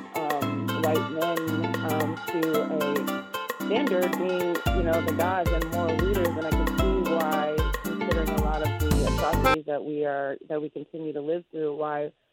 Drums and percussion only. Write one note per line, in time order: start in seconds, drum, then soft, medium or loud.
0.15 shaker medium
0.30 cross-stick medium
0.30 shaker medium
0.41 shaker medium
0.68 high agogo medium
0.68 shaker medium
0.84 cross-stick medium
0.84 shaker medium
0.95 high agogo medium
0.95 shaker medium
1.21 high agogo medium
1.21 shaker medium
1.36 cross-stick medium
1.36 shaker medium
1.48 high agogo medium
1.48 shaker medium
1.74 cross-stick medium
1.74 high agogo medium
1.74 shaker soft
1.89 shaker medium
2.00 cross-stick medium
2.00 low woodblock medium
2.00 shaker medium
2.17 high agogo medium
2.27 shaker medium
2.43 cross-stick medium
2.43 high agogo medium
2.43 shaker medium
2.54 shaker medium
2.81 high agogo medium
2.81 shaker medium
2.96 cross-stick medium
2.96 shaker medium
3.07 high agogo medium
3.07 shaker medium
3.34 high agogo medium
3.34 shaker medium
3.49 cross-stick medium
3.49 shaker medium
3.60 high agogo medium
3.60 shaker medium
3.87 cross-stick medium
3.87 high agogo medium
3.87 shaker soft
4.02 shaker medium
4.13 cross-stick medium
4.13 low woodblock medium
4.13 shaker medium
4.29 high agogo medium
4.40 shaker medium
4.55 cross-stick medium
4.55 high agogo medium
4.55 shaker medium
4.66 kick loud
4.66 shaker medium
4.93 high agogo medium
4.93 shaker medium
5.08 cross-stick medium
5.08 shaker medium
5.20 high agogo medium
5.20 shaker medium
5.46 kick medium
5.46 high agogo medium
5.46 shaker medium
5.61 cross-stick medium
5.61 shaker medium
5.72 high agogo medium
5.72 shaker medium
5.99 kick medium
5.99 cross-stick medium
5.99 high agogo medium
5.99 shaker soft
6.14 shaker medium
6.25 cross-stick medium
6.25 low woodblock medium
6.25 shaker medium
6.42 high agogo medium
6.51 kick medium
6.51 shaker medium
6.67 cross-stick medium
6.67 high agogo medium
6.67 shaker medium
6.78 kick loud
6.78 shaker medium
7.05 high agogo medium
7.05 shaker medium
7.20 cross-stick medium
7.20 shaker medium
7.32 high agogo medium
7.32 shaker medium
7.58 kick medium
7.58 high agogo medium
7.58 shaker medium
7.73 cross-stick medium
7.73 shaker medium
7.85 high agogo medium
7.85 shaker medium
8.11 kick medium
8.11 cross-stick loud
8.11 high agogo medium
8.11 shaker soft
8.26 shaker medium
8.38 kick medium
8.38 high tom soft
8.38 low woodblock medium
8.38 shaker medium
8.54 high agogo medium
8.65 mid tom medium
8.65 shaker medium
8.80 floor tom medium
8.80 high agogo medium
8.80 shaker medium
8.91 kick loud
8.91 crash medium
8.91 shaker medium
9.18 high agogo medium
9.18 shaker medium
9.33 cross-stick medium
9.33 shaker medium
9.44 high agogo medium
9.44 low woodblock medium
9.44 shaker medium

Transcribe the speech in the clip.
um, white men um, to a standard being, you know, the gods and moral leaders, and I could see why, considering a lot of the atrocities that we are that we continue to live through, why